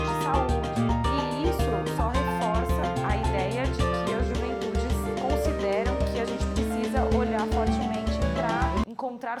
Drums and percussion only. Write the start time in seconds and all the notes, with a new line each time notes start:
0.08 closed hi-hat
0.21 cross-stick, closed hi-hat
0.34 kick, cross-stick, closed hi-hat
0.49 kick, closed hi-hat
0.64 cross-stick, closed hi-hat
0.76 closed hi-hat
0.89 kick, cross-stick
1.04 kick, closed hi-hat
1.18 cross-stick
1.31 closed hi-hat
1.44 kick, cross-stick
1.59 kick, cross-stick, closed hi-hat
1.86 cross-stick, closed hi-hat
1.99 kick, closed hi-hat
2.14 kick, cross-stick, closed hi-hat
2.41 cross-stick, closed hi-hat
2.54 kick, cross-stick, closed hi-hat
2.69 kick, closed hi-hat
2.83 cross-stick
2.96 closed hi-hat
3.09 kick, cross-stick, closed hi-hat
3.24 kick, closed hi-hat
3.38 cross-stick, closed hi-hat
3.51 closed hi-hat
3.64 kick, cross-stick, closed hi-hat
3.79 kick, cross-stick, closed hi-hat
3.94 closed hi-hat
4.07 cross-stick, closed hi-hat
4.20 kick
4.35 kick, cross-stick, ride
4.61 cross-stick, ride
4.75 kick, ride
4.90 kick, cross-stick, ride
5.17 cross-stick, ride
5.30 kick, cross-stick, ride
5.45 kick, ride
5.59 cross-stick
5.72 ride
5.85 kick, cross-stick, ride
6.00 kick, ride
6.15 cross-stick
6.27 cross-stick, ride
6.41 kick, ride
6.56 kick, cross-stick, ride
6.83 cross-stick, ride
6.96 kick, ride
7.11 kick, cross-stick, ride
7.39 cross-stick, ride
7.51 kick, cross-stick, ride
7.67 kick, ride
7.81 cross-stick
7.94 ride
8.07 kick, cross-stick, ride
8.22 kick, ride
8.36 cross-stick
8.49 cross-stick, ride
8.62 kick, ride
8.77 kick, cross-stick, ride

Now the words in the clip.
de saúde. E isso só reforça a ideia de que as juventudes consideram que a gente precisa olhar fortemente para encontrar